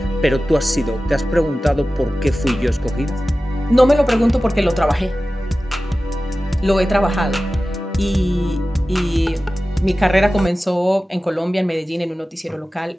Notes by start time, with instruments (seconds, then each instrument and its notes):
Already playing: ambient pad G3 D4 E4 B4
0.04 808-style bass E1
1.05 808-style bass E1
1.66 808-style bass G1, ambient pad F#4, kick, closed hi-hat
2.27 808-style bass G1, kick, closed hi-hat
2.47 clap, closed hi-hat
2.68 808-style bass G1, kick
2.88 closed hi-hat
3.08 closed hi-hat
3.28 808-style bass G1, kick, closed hi-hat
3.90 closed hi-hat
4.09 clap, closed hi-hat
4.30 808-style bass G1, kick
4.50 closed hi-hat
4.70 closed hi-hat
4.91 808-style bass E1, ambient pad G3 D4 E4 B4, kick, closed hi-hat
5.51 808-style bass E1, kick, closed hi-hat
5.71 clap, closed hi-hat
5.92 808-style bass E1, kick
6.12 closed hi-hat
6.32 808-style bass G1, closed hi-hat
6.53 808-style bass E1, kick, closed hi-hat
7.14 closed hi-hat
7.34 clap, closed hi-hat
7.54 808-style bass E1, kick
7.74 closed hi-hat
7.95 808-style bass E1, kick, closed hi-hat
8.01 closed hi-hat
8.08 closed hi-hat
8.14 808-style bass G1, ambient pad G3 D4 F#4 B4, kick, closed hi-hat
8.75 808-style bass G1, kick, closed hi-hat
8.96 clap, closed hi-hat
9.16 808-style bass G1, kick
9.27 cross-stick
9.36 closed hi-hat
9.47 cross-stick
9.56 closed hi-hat
9.77 808-style bass G1, kick, closed hi-hat
10.38 cross-stick, open hi-hat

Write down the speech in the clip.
pero tú has sido, ¿te has preguntado por qué fui yo escogida? No me lo pregunto porque lo trabajé. Lo he trabajado. Y, y mi carrera comenzó en Colombia, en Medellín, en un noticiero local.